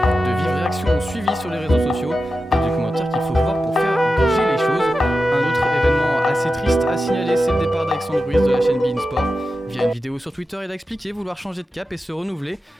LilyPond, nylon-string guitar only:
\new Staff \with { instrumentName = "Nylon-string guitar" } { \time 3/4 \key e \minor \tempo 4 = 72 fis,2 <b dis' fis'>4 | e2 <b e' g'>4 | b,2 <b e' g'>4 | g,4 <g b d'>4 <g b d'>4 | }